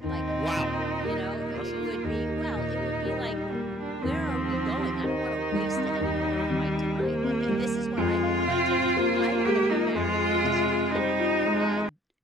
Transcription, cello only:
\new Staff \with { instrumentName = "Cello" } { \time 4/4 \key ees \major \tempo 4 = 60 ees'4. f'8 ees'4. bes16 d'16 | c'4 ees'2~ ees'8 r8 | f'4. g'16 ees'16 f'4 ees'4 | }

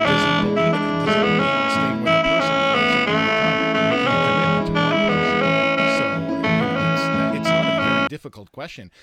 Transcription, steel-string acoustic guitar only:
\new Staff \with { instrumentName = "Steel-string acoustic guitar" } { \time 4/4 \key a \major \tempo 4 = 178 <e, b, e gis d' e'>8 <e gis d' e'>8 <e, b, e gis d' e'>8 <e gis d' e'>8 <e gis d' e'>8 <e gis d' e'>8 <e, b, e gis d' e'>8 <e gis d' e'>8 | <a, e a cis' e'>8 <a cis' e'>8 <a, e a cis' e'>8 <a cis' e'>8 <e a cis' e'>8 <a cis' e'>8 <a, e a cis' e'>8 <a cis' e'>8 | <a, e a cis' e'>8 <a cis' e'>8 <a, e a cis' e'>8 <a cis' e'>8 <e a cis' e'>8 <a cis' e'>8 <a, e a cis' e'>8 <a cis' e'>8 | <e, b, e gis d' e'>8 <e gis d' e'>8 <e, b, e gis d' e'>8 <e gis d' e'>8 <e gis d' e'>8 <e gis d' e'>8 <e, b, e gis d' e'>8 <e gis d' e'>8 |
<a, e a cis' e'>8 <a cis' e'>8 <a, e a cis' e'>8 <a cis' e'>8 <e a cis' e'>8 <a cis' e'>8 <a, e a cis' e'>8 <a cis' e'>8 | <a, e a cis' e'>8 <a cis' e'>8 <a, e a cis' e'>8 <a cis' e'>8 <e a cis' e'>8 <a cis' e'>8 <a, e a cis' e'>8 <a cis' e'>8 | }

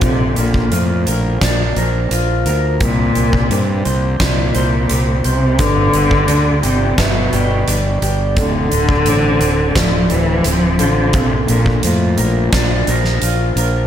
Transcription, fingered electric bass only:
\new Staff \with { instrumentName = "Fingered electric bass" } { \clef bass \time 4/4 \key bes \lydian \tempo 4 = 86 bes,,8 bes,,8 f,8 bes,,8 bes,,8 bes,,8 bes,,8 d,8 | c,8 c,8 g,8 c,8 c,8 c,8 c,8 c,8 | g,,8 g,,8 d,8 g,,8 g,,8 g,,8 g,,8 g,,8 | d,,8 d,,8 a,,8 d,,8 d,,8 d,,8 d,,8 a,,8 |
bes,,8 bes,,8 f,8 bes,,8 bes,,8 bes,,8 bes,,8 bes,,8 | }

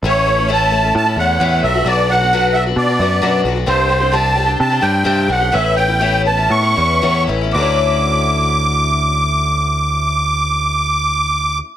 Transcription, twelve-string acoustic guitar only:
\new Staff \with { instrumentName = "Twelve-string acoustic guitar" } { \time 4/4 \key d \major \tempo 4 = 126 <a, e a cis' e'>8 <e a cis' e'>16 <a cis' e'>16 <a, e a cis' e'>8 <e a cis' e'>16 <a cis' e'>8 <a cis' e'>16 <e a cis' e'>8 <a, e a cis' e'>8 <fis b d' fis'>16 <b d' fis'>16 | <b, fis b d' fis'>8 <fis b d' fis'>16 <b d' fis'>16 <b, fis b d' fis'>8 <fis b d' fis'>16 <b d' fis'>8 <b d' fis'>16 <fis b d' fis'>8 <b, fis b d' fis'>8 <fis b d' fis'>16 <b d' fis'>16 | <c g c' d' g'>8 <g c' d' g'>16 <c' d' g'>16 <c g c' d' g'>8 <g c' d' g'>16 <c' d' g'>8 <c' d' g'>16 <g c' d' g'>8 <c g c' d' g'>8 <g c' d' g'>16 <c' d' g'>16 | <a, e b cis' e'>8 <e b cis' e'>16 <b cis' e'>16 <a, e b cis' e'>8 <e b cis' e'>16 <b cis' e'>8 <b cis' e'>16 <e b cis' e'>8 <a, e b cis' e'>8 <e b cis' e'>16 <b cis' e'>16 |
<d fis a cis' e'>1~ | <d fis a cis' e'>1 | }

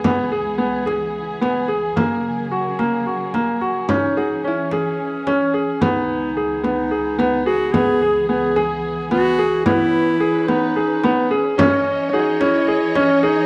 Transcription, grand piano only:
\new Staff \with { instrumentName = "Grand piano" } { \time 7/8 \key cis \minor \tempo 4 = 109 b8 gis'8 b8 gis'4 b8 gis'8 | ais4 fis'8 ais8 fis'8 ais8 fis'8 | cis'8 gis'8 cis'8 gis'4 cis'8 gis'8 | b4 gis'8 b8 gis'8 b8 gis'8 |
b8 gis'8 b8 gis'4 b8 gis'8 | b4 gis'8 b8 gis'8 b8 gis'8 | cis'4 gis'8 cis'8 gis'8 cis'8 gis'8 | }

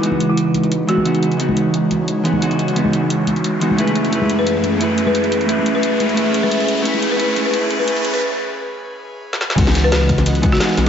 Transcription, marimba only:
\new Staff \with { instrumentName = "Marimba" } { \time 4/4 \key cis \minor \tempo 4 = 176 e'16 r8 e'8 r4 r16 fis'4. | r1 | r1 | r8. b'8 r4. b'8 r8. |
r8. b'8 r4. b'8 r8. | r8. b'16 r8. b'16 r8. b'16 r8. b'16 | r1 | r8. b'8 r4. fis'8 r8. | }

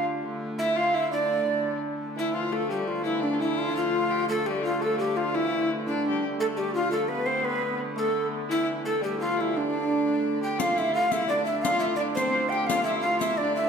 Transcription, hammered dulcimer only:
\new Staff \with { instrumentName = "Hammered dulcimer" } { \time 6/8 \key d \dorian \tempo 4. = 114 r4. e'8 f'8 e'8 | d'2 r4 | e8 f8 a8 g8 f8 e8 | d8 e8 f8 f4. |
a8 g8 f8 a8 g8 f8 | e4 r8 d8~ d32 g8 r16. | a8 g8 f8 a8 b8 c'8 | b8 b8 r8 a4~ a32 r16. |
e8 r8 a8 g8 f8 e8 | d2~ d8 g'8 | f'8 e'8 f'8 e'8 d'8 e'8 | f'8 e'8 d'8 c'8 f'8 g'8 |
f'8 e'8 f'8 e'8 d'8 e'8 | }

